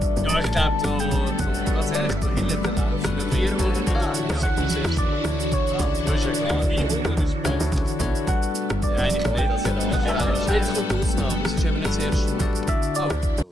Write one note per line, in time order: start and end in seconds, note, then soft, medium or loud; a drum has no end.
0.00 0.14 G1 loud
0.00 3.83 D3 medium
0.00 0.35 G3 medium
0.00 3.83 A3 medium
0.00 3.83 B3 medium
0.00 0.35 D4 medium
0.00 0.35 F#4 medium
0.00 0.36 A4 medium
0.00 3.83 A4 medium
0.00 0.36 B4 medium
0.00 0.31 D5 loud
0.00 kick loud
0.00 shaker medium
0.17 0.41 F#1 medium
0.17 shaker medium
0.29 1.02 A5 loud
0.29 high conga medium
0.29 shaker medium
0.44 0.69 A1 medium
0.44 cross-stick medium
0.44 high conga medium
0.44 shaker soft
0.57 kick loud
0.57 low conga medium
0.57 shaker medium
0.83 1.33 G1 medium
0.83 1.29 F#3 medium
0.83 1.29 G3 medium
0.83 1.29 D4 medium
0.83 1.30 A4 medium
0.83 1.30 D5 medium
0.83 cross-stick medium
0.83 high conga medium
0.83 shaker medium
0.99 1.39 G5 loud
0.99 shaker medium
1.12 kick loud
1.12 low conga medium
1.12 shaker medium
1.27 shaker soft
1.38 1.64 F#1 medium
1.38 1.61 G3 medium
1.38 1.62 D4 medium
1.38 1.62 F#4 medium
1.38 1.62 A4 medium
1.38 1.62 C#5 medium
1.38 1.91 F#5 loud
1.38 kick loud
1.38 high conga medium
1.38 low conga medium
1.38 shaker loud
1.54 shaker medium
1.65 2.55 G3 medium
1.65 2.55 D4 medium
1.65 2.55 F#4 medium
1.65 2.56 A4 medium
1.65 2.56 B4 medium
1.65 kick loud
1.65 shaker medium
1.82 shaker medium
1.94 2.14 D5 medium
1.94 shaker loud
2.09 2.34 G1 medium
2.09 cross-stick medium
2.09 shaker medium
2.17 2.24 E5 medium
2.22 3.32 D5 medium
2.22 kick medium
2.22 shaker medium
2.37 2.66 F#1 medium
2.37 shaker medium
2.49 high conga medium
2.49 shaker loud
2.65 2.89 A1 medium
2.65 cross-stick medium
2.65 high conga medium
2.65 shaker soft
2.77 kick loud
2.77 low conga medium
2.77 shaker medium
3.03 3.29 G1 medium
3.03 3.49 G3 medium
3.03 3.49 D4 medium
3.03 3.50 F#4 medium
3.03 3.50 A4 medium
3.03 3.50 B4 loud
3.03 cross-stick loud
3.03 high conga medium
3.03 shaker medium
3.20 shaker medium
3.32 kick loud
3.32 low conga medium
3.32 shaker medium
3.47 shaker soft
3.58 3.82 G3 medium
3.58 3.82 D4 medium
3.58 3.82 F#4 medium
3.58 3.82 A4 medium
3.58 3.83 C#5 medium
3.58 kick loud
3.58 high conga medium
3.58 low conga medium
3.58 shaker loud
3.75 shaker medium
3.86 4.75 D3 medium
3.86 8.23 E3 medium
3.86 4.75 D4 medium
3.86 8.23 D4 medium
3.86 8.23 E4 medium
3.86 4.76 E4 medium
3.86 8.23 F#4 medium
3.86 4.76 F#4 medium
3.86 3.95 C5 medium
3.86 kick loud
3.86 shaker medium
3.95 4.80 C#5 loud
4.02 shaker medium
4.15 shaker loud
4.30 4.54 D2 loud
4.30 cross-stick loud
4.30 shaker medium
4.42 4.94 F#5 loud
4.42 kick medium
4.42 shaker medium
4.57 4.82 C#2 medium
4.57 shaker soft
4.70 high conga medium
4.70 shaker loud
4.85 5.09 E2 medium
4.85 cross-stick medium
4.85 high conga medium
4.85 shaker soft
4.97 5.55 D5 loud
4.97 kick loud
4.97 low conga medium
4.97 shaker medium
5.23 5.74 D2 loud
5.23 5.69 D3 medium
5.23 5.69 D4 medium
5.23 5.70 E4 medium
5.23 5.70 F#4 medium
5.23 5.70 C#5 medium
5.23 cross-stick medium
5.23 high conga medium
5.23 shaker medium
5.40 shaker medium
5.52 5.80 C#5 medium
5.52 kick loud
5.52 low conga medium
5.52 shaker medium
5.67 shaker soft
5.79 6.04 C#2 medium
5.79 6.02 D3 medium
5.79 6.02 D4 medium
5.79 6.02 E4 medium
5.79 6.03 F#4 medium
5.79 6.03 C#5 medium
5.79 7.42 D5 loud
5.79 kick loud
5.79 high conga medium
5.79 low conga medium
5.79 shaker loud
5.95 shaker medium
6.06 6.95 D3 medium
6.06 6.96 D4 medium
6.06 6.96 E4 medium
6.06 6.96 F#4 medium
6.06 6.15 C5 medium
6.06 kick loud
6.06 shaker medium
6.15 7.00 D5 medium
6.22 shaker medium
6.35 shaker loud
6.50 6.75 D2 loud
6.50 cross-stick loud
6.50 shaker medium
6.62 kick medium
6.62 shaker medium
6.77 7.02 C#2 medium
6.77 shaker soft
6.90 high conga medium
6.90 shaker loud
7.05 7.16 E2 medium
7.05 cross-stick medium
7.05 high conga medium
7.05 shaker soft
7.17 7.31 D2 loud
7.17 kick loud
7.17 low conga medium
7.17 shaker medium
7.44 7.58 C#2 loud
7.44 7.89 D3 medium
7.44 7.90 D4 medium
7.44 7.90 E4 medium
7.44 7.90 F#4 medium
7.44 7.91 C#5 loud
7.44 cross-stick medium
7.44 high conga medium
7.44 shaker medium
7.60 7.71 D2 loud
7.60 shaker medium
7.72 7.86 C#2 loud
7.72 kick loud
7.72 low conga medium
7.72 shaker medium
7.88 shaker soft
7.99 8.14 B1 medium
7.99 8.22 D3 medium
7.99 8.22 D4 medium
7.99 8.23 E4 medium
7.99 8.23 F#4 medium
7.99 8.23 C#5 medium
7.99 kick loud
7.99 high conga medium
7.99 low conga medium
7.99 shaker loud
8.15 shaker medium
8.26 9.16 G3 medium
8.26 12.64 A3 medium
8.26 12.64 B3 medium
8.26 9.16 D4 medium
8.26 9.16 F#4 medium
8.26 12.64 A4 medium
8.26 9.16 A4 medium
8.26 9.17 B4 medium
8.26 8.79 F#5 loud
8.26 kick loud
8.26 shaker medium
8.43 shaker medium
8.55 shaker loud
8.70 8.95 G1 loud
8.70 cross-stick loud
8.70 shaker medium
8.82 9.34 D5 loud
8.82 kick medium
8.82 shaker medium
8.97 9.22 F#1 medium
8.97 shaker soft
9.10 high conga medium
9.10 shaker medium
9.25 9.50 A1 medium
9.25 cross-stick medium
9.25 high conga medium
9.25 shaker soft
9.38 9.95 G5 loud
9.38 kick loud
9.38 low conga medium
9.38 shaker medium
9.64 10.14 G1 medium
9.64 10.10 G3 medium
9.64 10.10 D4 medium
9.64 10.10 F#4 medium
9.64 10.10 A4 medium
9.64 10.11 B4 medium
9.64 cross-stick medium
9.64 high conga medium
9.64 shaker medium
9.80 shaker medium
9.92 10.08 F#5 loud
9.92 kick loud
9.92 low conga medium
9.92 shaker medium
10.08 10.20 E5 medium
10.08 shaker soft
10.19 10.45 F#1 medium
10.19 10.42 G3 medium
10.19 10.42 D4 medium
10.19 10.43 F#4 medium
10.19 10.43 A4 medium
10.19 10.43 D5 medium
10.19 10.50 D5 medium
10.19 kick loud
10.19 high conga medium
10.19 low conga medium
10.19 shaker loud
10.35 shaker medium
10.47 11.36 F#3 medium
10.47 11.36 G3 medium
10.47 11.36 D4 medium
10.47 11.37 A4 medium
10.47 11.37 B4 medium
10.47 11.58 G5 loud
10.47 kick loud
10.47 shaker medium
10.62 shaker medium
10.75 shaker loud
10.90 11.15 G1 medium
10.90 cross-stick medium
10.90 shaker medium
11.02 kick medium
11.02 shaker medium
11.17 11.47 F#1 medium
11.17 shaker medium
11.30 high conga medium
11.30 shaker loud
11.45 11.70 A1 medium
11.45 cross-stick medium
11.45 high conga medium
11.45 shaker soft
11.58 kick loud
11.58 low conga medium
11.58 shaker medium
11.84 12.10 G1 medium
11.84 12.30 G3 medium
11.84 12.30 D4 medium
11.84 12.30 F#4 medium
11.84 12.31 A4 medium
11.84 12.31 B4 loud
11.84 cross-stick medium
11.84 high conga medium
11.84 shaker medium
12.00 shaker medium
12.12 kick loud
12.12 low conga medium
12.12 shaker medium
12.27 shaker medium
12.39 12.62 G3 medium
12.39 12.63 D4 medium
12.39 12.63 F#4 medium
12.39 12.63 A4 medium
12.39 12.63 D5 medium
12.39 kick loud
12.39 high conga medium
12.39 low conga medium
12.39 shaker loud
12.55 shaker medium
12.67 13.43 D3 medium
12.67 13.43 D4 medium
12.67 13.43 E4 medium
12.67 13.43 F#4 medium
12.67 13.43 D5 medium
12.67 12.98 E5 loud
12.67 kick loud
12.67 shaker medium
12.82 shaker medium
12.95 13.43 D5 loud
12.95 shaker loud
13.10 13.35 D2 loud
13.10 cross-stick medium
13.10 shaker medium
13.23 kick medium
13.23 shaker medium
13.38 13.43 C#2 medium
13.38 shaker medium